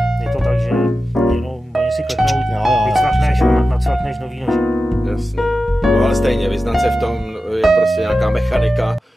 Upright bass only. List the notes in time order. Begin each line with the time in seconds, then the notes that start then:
Already playing: A#1
0.38 A#1
1.29 D#2
2.20 G#1
3.11 B1
4.00 C#2
4.92 G#1
5.68 F1
5.82 F#1
6.73 C#2
7.19 E2
7.64 F2
8.10 B1
8.55 A#1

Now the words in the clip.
je to tak, že jenom oni si kleknou, Jo, jo, jo, vycvakneš a na, nacvakneš nový nože. No. Jasný, no. No ale stejně, vyznat se v tom je prostě nějaká mechanika